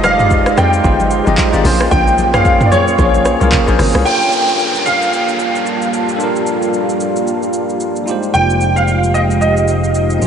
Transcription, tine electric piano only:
0.00 0.17 G#3 medium
0.00 0.18 D#4 medium
0.00 0.19 F4 medium
0.00 0.20 G4 medium
0.00 0.86 C5 medium
0.17 0.50 G#3 medium
0.17 0.50 D#4 medium
0.17 0.51 F4 medium
0.17 0.51 G4 medium
0.17 0.52 D5 medium
0.55 0.79 G#3 medium
0.55 0.79 D#4 medium
0.55 0.80 F4 medium
0.55 0.80 G4 medium
0.55 0.81 D5 medium
0.82 1.16 G#3 medium
0.82 1.17 D#4 medium
0.82 1.17 F4 medium
0.82 1.18 G4 medium
0.82 1.18 C5 medium
1.25 1.46 G#3 medium
1.25 1.47 D#4 medium
1.25 1.47 F4 medium
1.25 1.48 G4 medium
1.25 1.48 D#5 loud
1.51 1.64 G#3 medium
1.51 1.64 D#4 medium
1.51 1.63 F4 medium
1.51 1.65 G4 medium
1.51 1.66 D5 loud
1.63 2.17 A#3 medium
1.63 2.18 C#4 medium
1.63 2.18 F4 medium
1.63 2.19 G#4 medium
1.63 2.19 C5 loud
2.32 2.64 A#3 medium
2.32 2.65 C#4 medium
2.32 2.65 F4 medium
2.32 2.66 G#4 medium
2.32 2.66 C#5 medium
2.70 2.93 A#3 medium
2.70 2.94 C#4 medium
2.70 2.94 F4 medium
2.70 2.95 G#4 medium
2.70 2.95 C#5 medium
2.97 3.31 A#3 medium
2.97 3.31 C#4 medium
2.97 3.32 F4 medium
2.97 3.32 G#4 medium
2.97 3.33 C#5 medium
3.39 3.61 A#3 medium
3.39 3.61 C#4 medium
3.39 3.62 F4 medium
3.39 3.62 G#4 medium
3.39 3.63 A#4 loud
3.66 3.98 A#3 medium
3.66 3.99 C#4 medium
3.66 3.99 F4 medium
3.66 3.99 G#4 medium
3.66 4.00 C5 loud
4.02 6.15 D4 medium
4.02 6.16 F4 medium
4.02 6.14 A4 medium
4.07 6.17 G4 medium
4.07 6.18 A#4 medium
6.16 8.03 D4 medium
6.16 8.04 F4 medium
6.16 8.02 A4 medium
6.22 8.05 G4 medium
6.22 8.06 A#4 medium
8.04 8.13 G3 medium
8.04 10.17 D#4 medium
8.04 10.18 F4 medium
8.09 10.19 G#3 medium
8.09 10.19 G4 medium
8.09 10.20 C5 medium
10.18 10.27 A#3 medium
10.18 10.27 C#4 medium
10.18 10.27 F4 medium

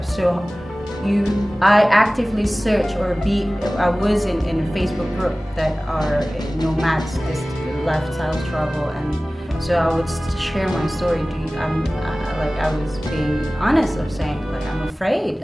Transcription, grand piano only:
0.00 0.10 G3 soft
0.00 0.10 B3 medium
0.00 0.10 C5 medium
0.00 0.10 D5 medium
0.00 0.10 E5 medium
0.00 0.11 G5 medium
0.08 1.22 E3 medium
0.08 1.23 F#3 soft
0.08 1.23 C4 medium
0.08 0.50 D5 medium
0.50 0.69 B4 medium
0.69 0.89 A4 medium
0.89 1.29 B4 medium
1.26 1.62 E3 soft
1.26 1.62 F#3 soft
1.26 1.62 C4 medium
1.26 1.37 C5 medium
2.44 3.58 F3 medium
2.44 3.58 A3 soft
2.44 3.58 C4 medium
2.77 2.84 G5 medium
2.83 2.92 F5 loud
3.21 3.59 E5 medium
3.61 4.76 F3 medium
3.61 4.76 A3 medium
3.61 4.76 B3 medium
3.61 3.82 D5 medium
3.80 4.01 F5 medium
4.00 4.18 D5 medium
4.20 4.57 D5 medium
4.76 5.93 G2 medium
4.76 4.85 A#3 medium
4.76 7.10 D4 medium
4.76 7.11 F4 medium
4.81 7.13 B3 medium
4.81 7.12 G4 medium
4.81 7.13 D5 medium
7.13 8.30 C3 medium
7.13 9.46 C4 medium
7.13 9.46 E4 medium
7.13 9.47 G4 medium
7.18 7.24 D#5 medium
7.18 9.48 B5 medium
7.26 9.52 E5 medium
9.49 10.65 E3 medium
9.49 11.81 D4 medium
9.49 11.82 E4 medium
9.49 11.82 G#4 medium
9.53 11.83 B4 medium
9.53 11.84 E5 medium
11.84 14.16 C4 medium
11.84 14.17 D4 medium
11.84 11.93 F4 medium
11.88 14.18 A4 medium
11.88 14.19 D5 medium
11.93 14.21 F#4 medium
14.19 14.90 G2 medium
14.19 14.90 D4 medium
14.19 14.90 G4 medium
14.25 14.90 B4 medium

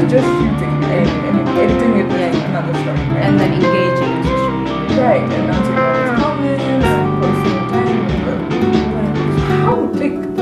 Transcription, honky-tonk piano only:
0.17 0.29 D#4 medium
0.17 0.29 G4 medium
0.17 0.29 A4 medium
0.82 0.93 D#4 medium
0.82 0.93 G4 medium
0.82 0.93 A4 medium
1.46 1.57 D#4 medium
1.46 1.57 G4 medium
1.46 1.57 C5 medium
2.10 2.21 D#4 medium
2.10 2.21 G4 medium
2.10 2.21 A4 medium
2.73 2.85 D#4 medium
2.73 2.85 G4 medium
2.73 2.85 A4 medium
3.37 3.49 D#4 medium
3.37 3.49 G4 medium
3.37 3.49 A4 loud
4.01 4.13 D#4 medium
4.01 4.13 G4 medium
4.01 4.13 A4 medium
4.65 4.77 D4 medium
4.65 4.77 E4 medium
4.65 4.77 A#4 medium
5.29 5.41 D4 medium
5.29 5.41 E4 medium
5.29 5.41 A#4 medium
5.93 6.05 D4 medium
5.93 6.05 E4 medium
5.93 6.05 A#4 medium
6.58 6.69 D4 medium
6.58 6.70 E4 medium
6.58 6.70 A#4 medium
7.22 7.34 B3 medium
7.22 7.34 F4 medium
7.22 7.34 A4 medium
7.86 7.98 B3 medium
7.86 7.98 F4 medium
7.86 7.98 A4 medium
8.50 8.62 B3 medium
8.50 8.62 F4 medium
8.50 8.62 A4 loud
9.15 9.26 B3 medium
9.15 9.26 F4 medium
9.15 9.26 A4 medium

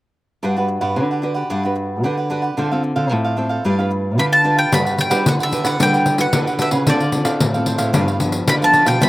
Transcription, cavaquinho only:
0.43 0.55 D4 medium
0.43 0.55 G4 medium
0.43 0.56 B4 medium
0.43 0.55 F#5 medium
0.56 0.67 G4 soft
0.56 0.68 B4 soft
0.56 0.68 F#5 soft
0.68 muted cavaquinho stroke soft
0.81 1.09 G4 soft
0.81 1.08 B4 medium
0.81 1.08 F#5 medium
1.11 1.21 G4 soft
1.11 1.22 B4 soft
1.11 1.22 F#5 soft
1.22 1.35 D4 soft
1.22 1.35 G4 soft
1.22 1.34 B4 soft
1.22 1.33 F#5 soft
1.34 1.49 G4 medium
1.34 1.48 B4 soft
1.34 1.48 F#5 medium
1.50 1.62 D4 medium
1.50 1.63 G4 medium
1.50 1.63 B4 medium
1.50 1.62 F#5 medium
1.63 1.75 G4 soft
1.63 1.75 B4 soft
1.63 1.75 F#5 soft
1.75 muted cavaquinho stroke soft
2.03 2.16 D4 medium
2.03 2.16 G4 medium
2.03 2.17 B4 medium
2.03 2.16 F#5 medium
2.17 2.29 G4 soft
2.17 2.29 B4 soft
2.17 2.30 F#5 soft
2.30 2.43 D4 medium
2.30 2.43 G4 medium
2.30 2.42 B4 medium
2.30 2.41 F#5 medium
2.42 2.57 G4 soft
2.42 2.56 B4 soft
2.42 2.55 F#5 soft
2.57 2.70 D4 medium
2.57 2.70 A4 medium
2.57 2.71 C5 medium
2.57 2.70 F5 medium
2.71 2.83 A4 soft
2.71 2.83 C5 soft
2.71 2.83 F5 soft
2.83 muted cavaquinho stroke soft
2.96 3.24 A4 medium
2.96 3.23 C5 medium
2.96 3.23 F5 medium
3.24 3.36 A4 soft
3.24 3.37 C5 soft
3.24 3.37 F5 medium
3.37 3.50 D4 soft
3.37 3.50 A4 soft
3.37 3.49 C5 soft
3.37 3.48 F5 soft
3.49 3.64 A4 soft
3.49 3.63 C5 medium
3.49 3.63 F5 medium
3.64 3.77 D4 medium
3.64 3.78 G4 medium
3.64 3.78 B4 medium
3.64 3.77 F5 medium
3.79 3.90 G4 soft
3.79 3.90 B4 soft
3.79 3.90 F5 soft
3.91 muted cavaquinho stroke soft
4.18 4.31 D4 medium
4.18 4.31 G4 medium
4.18 4.31 B4 medium
4.18 4.31 F5 medium
4.32 4.43 G4 soft
4.32 4.44 B4 soft
4.32 4.45 F5 soft
4.44 4.57 D4 medium
4.44 4.57 G4 medium
4.44 4.56 B4 medium
4.44 4.55 F5 medium
4.56 4.71 G4 soft
4.56 4.71 B4 soft
4.56 4.70 F5 soft
4.72 4.85 D4 medium
4.72 4.85 G4 medium
4.72 4.85 B4 medium
4.72 4.84 F#5 medium
4.85 4.97 G4 soft
4.85 4.97 B4 soft
4.85 4.97 F#5 soft
4.98 muted cavaquinho stroke soft
5.10 5.38 G4 medium
5.10 5.38 B4 medium
5.10 5.37 F#5 medium
5.39 5.51 G4 soft
5.39 5.51 B4 soft
5.39 5.52 F#5 soft
5.51 5.65 D4 soft
5.51 5.65 G4 soft
5.51 5.63 B4 soft
5.51 5.62 F#5 medium
5.64 5.78 G4 medium
5.64 5.78 B4 medium
5.64 5.77 F#5 medium
5.79 5.92 D4 medium
5.79 5.92 G4 medium
5.79 5.92 B4 medium
5.79 5.92 F#5 medium
5.93 6.05 G4 soft
5.93 6.05 B4 soft
5.93 6.05 F#5 soft
6.05 muted cavaquinho stroke soft
6.33 6.45 D4 medium
6.33 6.46 G4 medium
6.33 6.46 B4 medium
6.33 6.46 F#5 medium
6.47 6.58 G4 soft
6.47 6.59 B4 soft
6.47 6.59 F#5 medium
6.59 6.72 D4 medium
6.59 6.72 G4 medium
6.59 6.72 B4 medium
6.59 6.71 F#5 medium
6.72 6.86 G4 soft
6.72 6.86 B4 soft
6.72 6.85 F#5 soft
6.87 6.99 D4 medium
6.87 7.00 A4 medium
6.87 7.00 C5 medium
6.87 7.00 F5 medium
7.01 7.12 A4 soft
7.01 7.13 C5 soft
7.01 7.13 F5 soft
7.13 muted cavaquinho stroke soft
7.25 7.53 A4 medium
7.25 7.52 C5 medium
7.25 7.52 F5 medium
7.54 7.65 A4 soft
7.54 7.66 C5 soft
7.54 7.66 F5 medium
7.66 7.79 D4 soft
7.66 7.79 A4 soft
7.66 7.78 C5 soft
7.66 7.77 F5 medium
7.78 7.93 A4 medium
7.78 7.92 C5 medium
7.78 7.92 F5 medium
7.93 8.06 D4 medium
7.93 8.06 G4 medium
7.93 8.06 B4 medium
7.93 8.06 F5 medium
8.07 8.18 G4 soft
8.07 8.19 B4 soft
8.07 8.19 F5 soft
8.20 muted cavaquinho stroke soft
8.47 8.60 D4 medium
8.47 8.60 G4 medium
8.47 8.61 B4 medium
8.47 8.61 F5 medium
8.62 8.72 G4 soft
8.62 8.73 B4 soft
8.62 8.74 F5 soft
8.73 8.86 D4 medium
8.73 8.86 G4 medium
8.73 8.85 B4 medium
8.73 8.84 F5 medium
8.85 9.00 G4 soft
8.85 9.00 B4 medium
8.85 8.99 F5 soft
9.00 9.08 E4 medium
9.00 9.08 B4 medium
9.00 9.08 C5 medium
9.00 9.08 G5 medium

